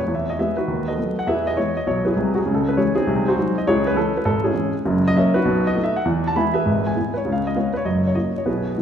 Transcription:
0.00 C#5
0.07 E2 E3
0.15 E5
0.30 D#5
0.39 E3 G#3 B3 G#4 B4 E5
0.57 D#4 F#4 B4
0.68 D#2 D#3
0.88 A4 B4 D#5
0.98 F#3 A3 B3
1.19 F#5
1.27 E2 E3 G#4 B4 E5
1.47 D#5
1.56 E3 G#3 B3 C#5
1.77 D#5
1.86 B1 B2 C#5
2.05 E4 G#4 B4
2.16 C2 C3
2.35 F#4 G#4
2.46 C#2 C#3
2.54 A4
2.69 B4
2.77 E3 G#3 C#4 E4 G#4 C#5
2.95 C4 D#4 G#4
3.07 C2 C3
3.28 F#4 G#4 C5
3.38 F#3 G#3 D#4
3.58 D#5
3.67 C#2 C#3 E4 G#4 C#5
3.87 B4
3.95 E3 G#3 C#4 A4
4.17 B4
4.25 G#1 G#2 A4
4.44 C#4 E4 G#4
4.55 E3 G#3 C#4
4.86 F#1 F#2
5.08 D#5
5.16 F#3 A#3 C#4 A#4 C#5 E5
5.34 D#4 F#4 B4
5.45 B1 B2
5.67 D#5
5.75 A3 B3 D#4
5.84 E5
5.96 F#5
6.05 E2 E3
6.28 A5
6.36 G#3 B3 E4 E5 G#5 B5
6.54 G#4 B4 E5
6.65 G#1 G#2
6.87 G#5
6.96 G#3 B3 E4
7.14 B4 C#5
7.25 C#2 C#3
7.32 F5
7.47 D#5
7.56 G#3 B3 C#4 B4 C#5 F5
7.74 B4 C#5
7.84 F#1 F#2 D#5
8.07 C#5
8.15 F#3 A#3 E4 D#5
8.38 C#5
8.45 B1 B2 E4 G#4 B4
8.76 G#3 B3 E4

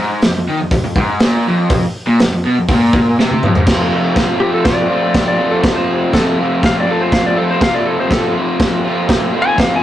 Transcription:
0.00 G#2
0.22 F2, snare, open hi-hat
0.37 F2
0.49 D#3
0.60 F2
0.71 F2, kick, open hi-hat
0.85 F2
0.96 G#2, kick
1.20 A#2, snare, open hi-hat
1.47 F2
1.70 kick, open hi-hat
2.07 A#2
2.19 F2, snare, open hi-hat
2.33 F2
2.45 B2
2.58 F2
2.68 A#2, kick, open hi-hat
2.93 kick
3.19 C3, snare
3.31 high tom
3.43 F2, mid tom
3.55 G#2, floor tom
3.67 F2 C3 F3 A3, kick, snare, crash
3.71 C4 F4
4.16 F2 C3 F3 A3 C4 F4, kick, snare, crash
4.40 F3 A3 C4 F4 G4
4.54 A4
4.64 C5, kick, snare, crash
4.75 D5
4.88 A3 C4 F4
4.93 F3
5.14 kick, snare, crash
5.28 D5
5.38 A3 C4 F4
5.42 F3
5.51 A4
5.62 F2 C3 F3 A3 C4, kick, snare, crash
5.66 F4
5.76 C5
6.10 F2 C3 F3 A3 C4 F4 A4, kick, crash
6.15 snare
6.37 A3 C4 F4
6.42 F3
6.63 F5, kick, snare, crash
6.80 D5
6.87 F3 A3 C4 F4 A4
7.02 C5
7.12 F5, kick, snare, crash
7.26 D5
7.36 F3 A3 C4 F4 A4
7.51 C5
7.60 F2 C3 F3 A3 F5, kick, snare, crash
7.64 C4 F4
7.75 D5
7.86 A4
8.00 C5
8.09 F2 C3 F3 A3 C4, kick, snare, crash
8.13 F4 A4
8.35 F3 A3 C4 F4
8.60 kick, snare, crash
8.85 A3 C4 F4
8.89 F3
9.09 kick, snare, crash
9.33 F3 A3 C4 F4
9.42 G#5
9.56 F2 C3 F3 A3 C4 F4 F5, kick, snare, crash
9.76 G#5

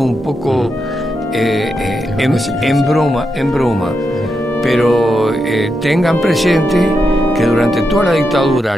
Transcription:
Already playing: D#2 G3 C4 G4 C5
0.25 F4
0.69 A3 D#4 D#5
1.15 F5
1.58 C4 G5
2.02 F5
2.45 D4
2.90 C4
3.34 D2 A#3 D4 A#4
3.80 C5
4.26 D5
6.04 A1 G3 A3 D#4 C5
6.48 D5
6.95 C4 D#5
7.39 D5
7.84 D2 F3 D4
8.28 F4

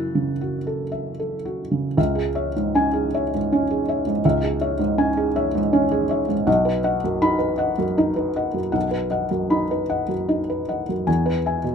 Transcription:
Already playing: F#2 E4 E6 F#6 A6
0.15 C#3
0.41 F#4
0.67 A4
0.92 E5
1.20 A4
1.45 F#4
1.71 C#3
1.97 C#2 E5
2.15 G#4
2.35 C#5 E5
2.56 G#2
2.75 C#4 G#5
2.93 G#4
3.14 C#5 E5
3.34 G#2
3.52 C#4 C#5
3.71 G#4
3.88 C#5 E5
4.07 G#2
4.25 C#2 E5
4.43 G#4
4.61 C#5 E5
4.79 G#2
4.98 C#4 G#5
5.17 G#4
5.36 C#5 E5
5.55 G#2
5.73 C#4 C#5
5.91 G#4
6.09 C#5 E5
6.28 G#2
6.47 B1 F#5
6.65 B4
6.84 D#5 F#5
7.04 F#2
7.22 D#4 B5
7.39 B4
7.58 D#5 F#5
7.78 F#2
7.98 D#4 D#5
8.16 B4
8.36 D#5 F#5
8.54 F#2
8.72 B1 F#5
8.91 B4
9.10 D#5 F#5
9.31 F#2
9.50 D#4 B5
9.71 B4
9.90 D#5 F#5
10.08 F#2
10.29 D#4 D#5
10.50 B4
10.69 D#5 F#5
10.89 F#2
11.07 E2 G#5
11.26 B4
11.46 E5 G#5
11.64 B2

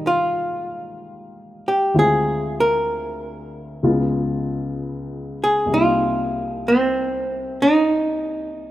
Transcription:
Already playing: G#2 D#3 G3 A#3 C4 D#4 F4
0.07 F4
1.68 G4
1.94 D2 D3 G#3 C4 F4
1.99 G#4
2.60 A#4
3.83 C#2 C#3 G#3 B3 F4
5.44 G#4
5.66 C2 C3
5.72 G3 A#3 F4
5.77 D#4
6.68 C4
7.62 D#4

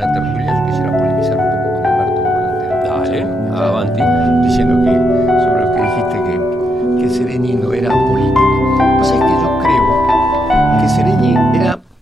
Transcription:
0.02 D2 F#5
0.27 A2
0.48 F#3 A5
0.73 C#4
0.93 F#4 E5
1.18 A4
1.39 F#4 F#5
1.65 A4
1.85 F#4 G5
2.07 A4
2.25 F#4 F#5
2.52 A4
2.70 F#4 E5
2.94 C#4
3.18 F#3
3.38 A2
3.60 F#3 D5
3.81 A2
4.00 E2 F#5
4.25 B2
4.45 G3
4.68 B3
4.86 F#4 E5
5.09 D5
5.28 F#4 F#5
5.50 D5
5.75 F#4 G5 B5
5.82 F#6 D7
5.97 D5
6.17 F#4
6.40 D5
6.60 F#4
6.82 B3
7.05 G3
7.28 B2
7.49 G3
7.70 B2
7.90 C2 A5
8.14 G2
8.36 G3 C6
8.61 C4
8.80 E4 G5
9.02 D5
9.21 E4 A5
9.45 D5
9.65 E4 B5
9.90 D5
10.09 E4 A5
10.32 D5
10.50 D2 F#5
10.72 A2
10.96 F#3
11.18 B3
11.36 E4 A5
11.60 D5

